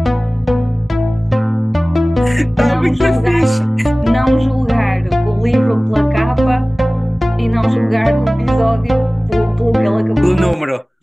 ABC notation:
X:1
M:5/4
L:1/8
Q:1/4=142
K:Flyd
V:1 name="Synth arpeggio sound"
B,2 B,2 E2 C2 D E | B,2 B,2 E2 C2 D E | C2 C2 F2 C2 D E | C2 C2 F2 C2 D E |
C2 C2 F2 C2 D E |]
V:2 name="Fretless electric bass" clef=bass
A,,,2 A,,,2 A,,,2 A,,2 E,,2 | A,,,2 A,,,2 A,,,2 A,,2 B,,, A,,, | A,,,2 A,,,2 A,,,2 A,,2 C,,2 | A,,,2 A,,,2 A,,,2 A,,2 C,,2 |
A,,,2 A,,,2 A,,,2 A,,2 C,,2 |]